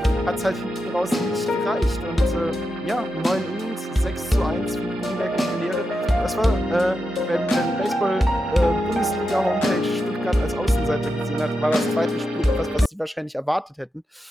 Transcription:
0.04 A#2 F3 G#3 A#3 D#4 G#4 A#4, kick, closed hi-hat
0.40 closed hi-hat
0.76 closed hi-hat
1.11 A#2 G#3 D#4 G#4, snare, closed hi-hat
1.46 A#4, closed hi-hat
1.82 kick, closed hi-hat
2.18 D#3 G3 C4 G4 C5, kick, closed hi-hat
2.53 closed hi-hat
2.89 closed hi-hat
3.24 snare, closed hi-hat
3.59 closed hi-hat
3.96 kick, closed hi-hat
4.30 A#2 G#3 A#3 D4 G#4, kick, closed hi-hat
4.68 closed hi-hat
5.03 D5, snare, closed hi-hat
5.20 D#5
5.38 D5, snare, closed hi-hat
5.72 C5, closed hi-hat
5.90 D#5
6.09 F5, kick, closed hi-hat
6.43 D#3 G3 C4 D#4 A#4, kick, closed hi-hat
6.79 closed hi-hat
7.16 C5, closed hi-hat
7.35 D#5
7.50 C3 E3 A#3 C4, snare, clap, closed hi-hat
7.54 G5
7.81 G#5
7.86 closed hi-hat
7.91 G5
8.21 kick, closed hi-hat
8.27 A#5
8.55 F2 F3 G#3 D#4, kick, closed hi-hat
8.59 D#3 G#3 G#5
8.92 G5, closed hi-hat
9.28 F5, snare, closed hi-hat
9.46 D#5
9.62 A#2 D3 G#3 A#3 D4 G#4 D5, snare, clap, closed hi-hat
9.98 closed hi-hat
10.33 kick, closed hi-hat
10.68 A#2 G3 A#3 D#4 A#4, kick, closed hi-hat
11.03 closed hi-hat
11.38 closed hi-hat
11.71 A#2 G#3 C4 D4 G4, snare, clap, closed hi-hat
12.09 closed hi-hat
12.44 kick, closed hi-hat
12.48 C5
12.79 D#3 G3 D4 F4, kick, closed hi-hat
12.83 D5

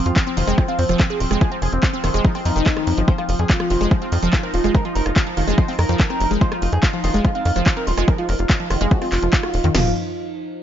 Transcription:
Already playing: F3 C4
0.06 F2 F4, closed hi-hat
0.16 C4, kick, cross-stick, clap, closed hi-hat
0.27 C4, closed hi-hat
0.37 F1 D#3 F4, open hi-hat
0.47 F1 G#3 C4, closed hi-hat
0.58 F3 C4, kick, cross-stick, closed hi-hat
0.68 C4 F4, closed hi-hat
0.79 F2 C4, open hi-hat
0.89 F1 F3 C4, cross-stick, closed hi-hat
1.00 C4, kick, clap, closed hi-hat
1.10 C4 G#4, closed hi-hat
1.20 D#1 C4, open hi-hat
1.31 F1 G#3 C4, cross-stick, closed hi-hat
1.41 F3 G#4, kick, closed hi-hat
1.52 F3 C4, closed hi-hat
1.62 F1 G#4, cross-stick, open hi-hat
1.72 F1 C4, closed hi-hat
1.83 C4, kick, clap, closed hi-hat
1.93 C4, closed hi-hat
2.04 F1 D#3 C4, cross-stick, open hi-hat
2.14 F1 G#3 C4, closed hi-hat
2.25 F3 D#4, kick, closed hi-hat
2.35 C4, cross-stick, open hi-hat
2.45 F2 F3 D#4, open hi-hat
2.56 F1 D#3, closed hi-hat
2.66 kick, clap, closed hi-hat
2.77 D#3, cross-stick, closed hi-hat
2.87 F2, open hi-hat
2.97 G#1 F3, closed hi-hat
3.08 F3 D#4 C5, kick, closed hi-hat
3.18 F3 F4, cross-stick, closed hi-hat
3.29 F1 F4, open hi-hat
3.39 F2 G#4, closed hi-hat
3.50 F4, kick, clap, closed hi-hat
3.60 F3 F4, cross-stick, closed hi-hat
3.70 F1 D#3 F4, open hi-hat
3.81 F1 G#3 F4, closed hi-hat
3.91 F3 F4, kick, cross-stick, closed hi-hat
4.02 C4 F4, closed hi-hat
4.12 F2 F4, open hi-hat
4.22 F1 F3 F4, closed hi-hat
4.33 F4, kick, cross-stick, clap, closed hi-hat
4.43 C4 A#4, closed hi-hat
4.54 D#1 F4, open hi-hat
4.64 F1 G#3 F4, cross-stick, closed hi-hat
4.75 F3 A#4, kick, closed hi-hat
4.85 F3 F4, closed hi-hat
4.95 F1 A#4, open hi-hat
5.06 F1 F4, cross-stick, closed hi-hat
5.16 F4, kick, clap, closed hi-hat
5.27 F3, closed hi-hat
5.37 F1 D#3 F4, cross-stick, open hi-hat
5.47 F1 G#3 F4, closed hi-hat
5.58 F3 C5, kick, closed hi-hat
5.68 C4 F4, open hi-hat
5.79 F2 A#4, cross-stick, open hi-hat
5.89 F2 F3, closed hi-hat
6.00 kick, clap, closed hi-hat
6.10 C4, cross-stick, closed hi-hat
6.20 F1, open hi-hat
6.31 F1 G#3, closed hi-hat
6.41 F3 C5, kick, closed hi-hat
6.52 F3 F4, cross-stick, closed hi-hat
6.62 F1 F4, open hi-hat
6.73 F2 G#4, closed hi-hat
6.83 F4, kick, cross-stick, clap, closed hi-hat
6.93 F3 F4, closed hi-hat
7.04 F1 D#3 F4, open hi-hat
7.14 F1 G#3 F4, closed hi-hat
7.25 F3 F4, kick, cross-stick, closed hi-hat
7.35 C4 F4, closed hi-hat
7.45 F2 F4, open hi-hat
7.56 F1 F3 F4, cross-stick, closed hi-hat
7.66 F4, kick, clap, closed hi-hat
7.77 C4 A#4, closed hi-hat
7.87 D#1 F4, open hi-hat
7.97 F1 G#3 F4, cross-stick, closed hi-hat
8.08 F3 A#4, kick, closed hi-hat
8.18 F3 F4, closed hi-hat
8.29 F1 A#4, cross-stick, open hi-hat
8.39 F1 F4, closed hi-hat
8.50 F4, kick, clap, closed hi-hat
8.60 F3, closed hi-hat
8.70 F1 D#3 F4, cross-stick, open hi-hat
8.81 F1 G#3 F4, closed hi-hat
8.91 F3 F#4, kick, closed hi-hat
9.02 C4 F4, cross-stick, open hi-hat
9.12 F1 F4, clap, open hi-hat
9.22 F1 F3, closed hi-hat
9.33 kick, clap, closed hi-hat
9.43 F#4, cross-stick, closed hi-hat
9.54 D#1, open hi-hat
9.64 F2 D#3, closed hi-hat
9.75 F1 F3 F4, snare, floor tom, crash

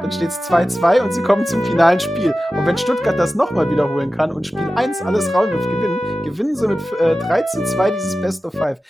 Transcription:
0.00 F#2 D4
0.49 B1 F#4
0.74 A#4
0.99 F#2 B4
1.27 C#5
1.49 B1 B4
1.76 C#5
1.98 G#1
2.03 D5
2.27 E5
2.50 G1 G4
2.76 B4
3.01 D2 C#5
3.43 A#4
3.50 B1 B4
4.00 A#1
4.26 F#1
4.51 G1
4.55 G4
4.67 F#4
4.80 G4
5.01 F#2 A#4
5.16 D5
5.25 C#5
5.51 B1 B4
6.02 G#1
6.54 G1 C#5
6.67 B4
6.73 A#4
6.83 B4
7.04 A#1 C#5
7.22 F#5
7.31 E5
7.54 B1 D5
8.03 F#2
8.53 G1 C#5

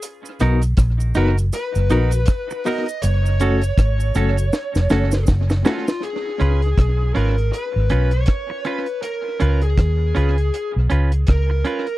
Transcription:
0.02 closed hi-hat, cabasa
0.25 cabasa
0.40 B1 B3 D#4 F#4 A#4, cross-stick, closed hi-hat, cabasa
0.62 closed hi-hat, cabasa
0.77 A#1, kick, cross-stick, closed hi-hat, cabasa
1.00 cabasa
1.14 F#1 B3 D#4 F#4 A#4 B4, closed hi-hat, cabasa
1.37 closed hi-hat, cabasa
1.53 B4, closed hi-hat, cabasa
1.75 F#1, cabasa
1.89 A#1 B3 D#4 F#4 A#4, closed hi-hat, cabasa
2.11 F#4 A#4, closed hi-hat, cabasa
2.26 kick, cross-stick, closed hi-hat, cabasa
2.50 muted clean electric guitar stroke, cabasa
2.64 B3 D#4 F#4 A#4 D#5, open hi-hat, cabasa
2.86 closed hi-hat, cabasa
3.02 F#1 C#5, closed hi-hat, cabasa
3.26 cabasa
3.40 A3 C#4 F#4 A4, closed hi-hat, cabasa
3.61 closed hi-hat, cabasa
3.78 G#1, kick, cross-stick, closed hi-hat, cabasa
4.00 cabasa
4.15 F#1 A3 C#4 F#4 A4, closed hi-hat, cabasa
4.37 F#4 A4, closed hi-hat, cabasa
4.53 snare, cabasa
4.75 F1, snare, cabasa
4.90 F#1 A3 C#4 F#4 A4, snare, cabasa
5.11 F#4 A4, snare, cabasa
5.27 F#1, kick, snare, cabasa
5.50 muted clean electric guitar stroke, snare, cabasa
5.65 A3 C#4 F4 F#4 A4, snare, cabasa
5.88 snare, cabasa
6.03 G#4, closed hi-hat
6.40 C#2 C#4 F4 B4, closed hi-hat
6.62 closed hi-hat
6.78 B1, kick, cross-stick, closed hi-hat
7.14 G#1 C#4 F4 A#4 B4, closed hi-hat
7.38 closed hi-hat
7.52 B4, closed hi-hat
7.76 G#1
7.90 B1 C#4 F4 B4, closed hi-hat
8.11 C#5, closed hi-hat
8.26 kick, cross-stick, closed hi-hat
8.50 muted clean electric guitar stroke
8.65 C#4 F4 B4, closed hi-hat
8.86 closed hi-hat
9.02 A#4, closed hi-hat
9.40 C#2 C#4 F4 B4, closed hi-hat
9.62 G#4, closed hi-hat
9.78 D#2, kick, cross-stick, closed hi-hat
10.15 C#2 C#4 F4 B4, closed hi-hat
10.38 closed hi-hat
10.54 closed hi-hat
10.76 B1
10.90 C#2 C#4 F4 B4, closed hi-hat
11.12 closed hi-hat
11.27 C#2 A#4, kick, cross-stick, closed hi-hat
11.50 muted clean electric guitar stroke
11.65 C#4 F4 B4, closed hi-hat
11.87 closed hi-hat

